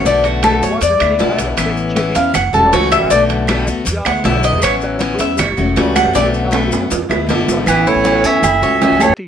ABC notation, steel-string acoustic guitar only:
X:1
M:4/4
L:1/8
Q:1/4=158
K:A
V:1 name="Steel-string acoustic guitar"
[B,,D,A,B,F]2 [B,,D,A,B,F] [A,B,F] z [G,B,E] [B,,D,G,B,E]2 | [E,B,CE]2 [E,B,CE] [B,CE] z [A,CF] [C,E,A,CF]2 | [B,,D,A,B,F]2 [B,,D,A,B,F] [A,B,F] z [G,B,E] [B,,D,G,B,E]2 | [E,B,CE]2 [E,B,CE] [B,CE] z [A,CF] [C,E,A,CF]2 |
[B,,D,A,B,F]2 [B,,D,A,B,F] [A,B,F] z [G,B,E] [B,,D,G,B,E]2 | [E,B,CE]2 [E,B,CE] [B,CE] z [A,CF] [C,E,A,CF]2 |]